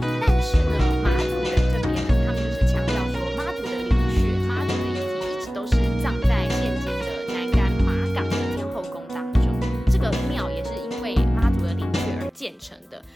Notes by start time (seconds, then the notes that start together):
Already playing: B2 D#3 G#3 C#4 F#4
0.01 D#4 B4, closed hi-hat
0.27 B1 F#4, kick, closed hi-hat
0.54 D#2, kick, snare, closed hi-hat
0.66 D#3 G#3 C#4 F#4
0.79 B1 D#4 F#4 A#4, kick, snare, closed hi-hat
1.05 D#3 G#3 C#4 F#4 B4, kick
1.18 snare
1.32 F4
1.44 snare
1.57 B1 D#4, kick, snare
1.83 D#3 G#3 C#4 D#4 F#4, floor tom
1.96 snare
2.09 B1 D#3 G#3 A#3 C#4 F#4 C#5, kick, closed hi-hat
2.36 snare, closed hi-hat
2.61 B1, kick, closed hi-hat
2.73 D#3 G#3 C#4 F#4
2.86 D#3 G#3 B3 C#4 F4 B4, snare, closed hi-hat
3.13 C#4 A#4, closed hi-hat
3.39 closed hi-hat
3.65 B3 A#4, snare, closed hi-hat
3.90 B1 D#3 G#3 A#3 C#4 F#4, kick, closed hi-hat
4.16 F#2, kick, snare, closed hi-hat
4.43 closed hi-hat
4.56 D#3 G#3 C#4 F#4
4.68 D#3 G#3 B3 C#4 G#4, snare, closed hi-hat
4.95 C#4, snare, closed hi-hat
5.20 A#5, snare, closed hi-hat
5.46 B3, closed hi-hat
5.72 B1 D#3 G#3 A#3 C#4 D#4 A#4, kick, closed hi-hat
5.98 closed hi-hat
6.23 B1 C#5, kick, closed hi-hat
6.36 D#3 G#3 C#4 F#4
6.49 D#3 G#3 B3 C#4 F#4, snare, closed hi-hat
6.76 C#4, closed hi-hat
6.88 B4
7.01 A#4, closed hi-hat
7.28 B3, snare, closed hi-hat
7.53 B1 D#3 G#3 A#3 C#4 F#4 A#4, kick, closed hi-hat
7.79 F#2, kick, closed hi-hat
8.05 closed hi-hat
8.18 D#3 G#3 C#4 F#4
8.31 D#3 G#3 B3 C#4 F#4, snare, closed hi-hat
8.57 C#4, closed hi-hat
8.83 closed hi-hat
9.09 B3, closed hi-hat
9.35 B1 D#3 G#3 A#3 C#4 F#4, kick, closed hi-hat
9.61 B4, snare, closed hi-hat
9.87 B1, kick, closed hi-hat
10.00 D#3 G#3 C#4 F#4
10.12 D#3 G#3 B3 C#4 F#4 C#5, snare, closed hi-hat
10.39 C#4 B4, closed hi-hat
10.64 A#4, closed hi-hat
10.90 B3, snare, closed hi-hat
11.16 B1 D#3 G#3 A#3 C#4 F#4, kick, closed hi-hat
11.42 F#2, kick, closed hi-hat
11.68 closed hi-hat
11.81 D#3 G#3 C#4 F#4
11.94 D#3 G#3 B3 C#4 F#4, snare, closed hi-hat
12.20 C#4, closed hi-hat